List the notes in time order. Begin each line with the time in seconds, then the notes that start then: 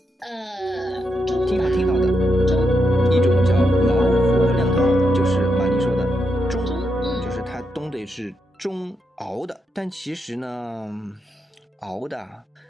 0.55 B1 F#2 B3 F#4 C#5
2.14 A#4
2.66 B4
3.71 A#4
4.76 B3 C#4 B4
5.53 F#4
6.36 A#4
6.66 C#5
6.89 B4